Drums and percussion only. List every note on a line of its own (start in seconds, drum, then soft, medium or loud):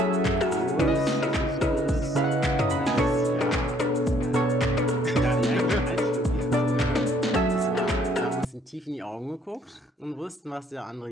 0.13 shaker soft
0.25 kick medium
0.25 clap loud
0.25 mid tom medium
0.25 shaker medium
0.41 cross-stick medium
0.41 shaker medium
0.52 cross-stick loud
0.52 shaker loud
0.68 shaker soft
0.80 kick loud
0.80 shaker medium
0.95 shaker soft
1.07 snare medium
1.07 shaker medium
1.23 cross-stick medium
1.23 shaker medium
1.34 kick loud
1.34 clap medium
1.34 shaker medium
1.61 kick medium
1.61 cross-stick loud
1.61 shaker medium
1.77 shaker medium
1.89 kick loud
1.89 shaker medium
2.05 shaker soft
2.16 cross-stick medium
2.16 shaker medium
2.31 shaker soft
2.43 kick medium
2.43 clap medium
2.43 shaker medium
2.59 cross-stick medium
2.59 mid tom loud
2.59 shaker medium
2.70 shaker loud
2.86 snare medium
2.86 shaker medium
2.98 kick loud
2.98 shaker medium
3.13 shaker soft
3.25 shaker medium
3.41 cross-stick medium
3.41 shaker medium
3.52 kick medium
3.52 clap medium
3.52 shaker medium
3.68 shaker soft
3.80 cross-stick loud
3.80 shaker loud
3.95 shaker medium
4.07 kick loud
4.07 shaker medium
4.23 shaker soft
4.34 cross-stick medium
4.34 shaker medium
4.50 shaker soft
4.61 kick medium
4.61 clap loud
4.61 mid tom medium
4.61 shaker medium
4.77 cross-stick medium
4.77 shaker medium
4.88 cross-stick loud
4.88 shaker loud
5.04 shaker medium
5.16 kick loud
5.16 shaker medium
5.32 shaker soft
5.43 snare medium
5.43 shaker medium
5.59 cross-stick medium
5.59 shaker soft
5.71 kick medium
5.71 clap medium
5.71 shaker medium
5.86 shaker soft
5.98 cross-stick loud
5.98 shaker medium
6.14 shaker medium
6.25 kick loud
6.25 shaker medium
6.41 shaker soft
6.52 cross-stick medium
6.52 shaker medium
6.68 shaker soft
6.79 kick medium
6.79 clap loud
6.79 mid tom medium
6.79 shaker medium
6.96 snare medium
6.96 shaker medium
7.07 shaker loud
7.23 snare medium
7.23 shaker medium
7.34 kick loud
7.34 shaker medium
7.50 shaker soft
7.61 shaker medium
7.77 cross-stick medium
7.77 shaker medium
7.89 kick loud
7.89 clap medium
7.89 shaker medium
8.05 shaker soft
8.16 cross-stick loud
8.16 shaker medium
8.32 shaker medium